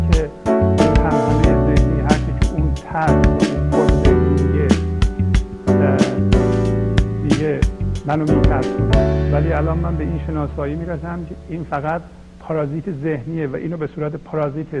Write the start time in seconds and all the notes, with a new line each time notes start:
Already playing: E2 A3 C#4 E4 F#4
0.13 kick, closed hi-hat
0.45 A3 C#4 E4 F#4, muted fingered electric bass stroke, closed hi-hat
0.61 F#2
0.78 F#1 A#3 D4 E4 A4, snare, closed hi-hat
0.96 E1, kick
1.11 A#3 D4 E4 A4, open hi-hat
1.28 A1, snare
1.43 B1 A3 C#4 D4 F#4, kick, closed hi-hat
1.76 kick, closed hi-hat
2.10 snare, closed hi-hat
2.42 muted fingered electric bass stroke, kick, closed hi-hat
2.58 C#2
2.76 closed hi-hat
2.91 muted fingered electric bass stroke
3.07 D2 A3 C#4 D4 F#4, closed hi-hat
3.24 kick
3.40 muted fingered electric bass stroke, snare, closed hi-hat
3.56 D2
3.72 A3 C#4 D4 F#4, open hi-hat
3.89 D2, kick
4.05 E2 F#3 B3 D4 F#4, kick, closed hi-hat
4.11 G3
4.37 closed hi-hat
4.70 snare, closed hi-hat
5.02 muted fingered electric bass stroke, kick, closed hi-hat
5.19 F#2
5.34 kick, closed hi-hat
5.52 muted fingered electric bass stroke
5.67 G2 G3 B3 D4 F#4, closed hi-hat
5.99 muted fingered electric bass stroke, snare, closed hi-hat
6.18 G2
6.32 A1 G3 B3 C#4 F#4, kick, open hi-hat
6.40 D4
6.51 snare
6.65 closed hi-hat
6.97 kick, closed hi-hat
7.30 snare, closed hi-hat
7.62 muted fingered electric bass stroke, kick, closed hi-hat
7.80 F#1
7.95 closed hi-hat
8.14 muted fingered electric bass stroke
8.27 G1 G3 B3 C#4 F#4, closed hi-hat
8.35 D4
8.44 kick
8.61 G4, muted fingered electric bass stroke, snare
8.78 A1
8.90 D2 A3 C#4, kick, crash
8.94 E4 F#4